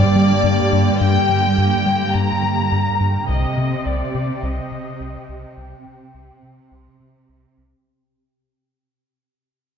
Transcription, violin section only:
Already playing: D5
1.01 G5
2.15 A#5
3.29 D#5
3.86 D5
4.45 D#5
5.59 G5
6.72 C6

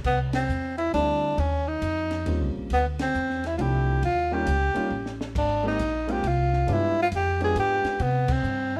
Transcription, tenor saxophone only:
0.06 B3
0.35 C4
0.78 E4
0.94 D4
1.39 C#4
1.68 D#4
2.73 B3
3.02 C4
3.47 E4
3.58 F4
3.62 G4
4.05 F4
4.34 G4
5.38 D4
5.68 D#4
6.11 G4
6.28 F4
6.73 E4
7.03 F4
7.16 G4
7.44 G#4
7.60 G4
8.02 B3
8.32 C4

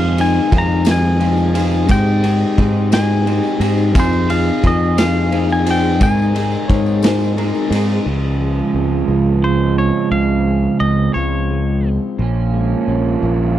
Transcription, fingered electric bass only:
Already playing: F2
0.52 F2
1.89 G#2
2.58 G#2
3.60 G#2
3.95 F2
4.64 F2
6.01 G#2
6.70 G#2
7.71 G#2
8.06 C#2
8.74 C#2
9.08 C#2
10.11 C#2
10.80 C#2
11.16 C#2
12.19 A#1
12.88 A#1
13.23 A#1

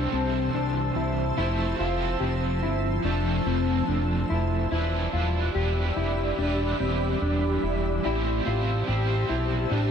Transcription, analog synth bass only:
0.14 C2
0.55 C2
0.96 C2
1.38 F1
1.80 F1
2.21 F1
2.63 G1
3.05 F1
3.46 F1
3.89 F1
4.31 F1
4.72 E1
5.14 E1
5.56 E1
5.97 F1
6.39 E1
6.81 E1
7.22 E1
7.64 E1
8.06 A1
8.47 A1
8.89 A1
9.30 B1
9.72 A1

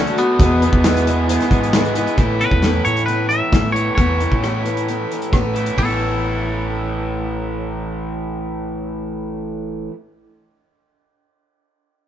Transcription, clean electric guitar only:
Already playing: C#4
0.18 B3
2.41 B4
2.85 C#5
3.06 B4
3.29 E5
3.72 C#5
3.95 C#5
5.78 A4

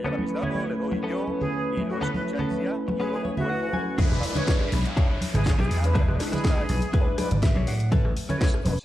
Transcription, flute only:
0.42 C#5
0.54 C#5
1.40 G#4
1.90 F#4
2.01 B4
2.15 B4
3.01 G#4
3.13 G#4
3.38 F#4
4.36 C#5
4.48 C#5
5.35 G#4
5.59 G#4
6.33 G#4
8.29 C#5
8.41 C#5

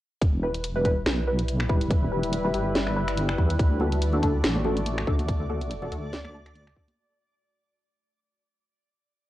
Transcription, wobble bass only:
0.21 E1
1.06 B1
1.69 E1
2.28 D#1
2.54 G1
3.38 E2
3.59 D2
4.44 A1
5.07 D2
5.92 D2

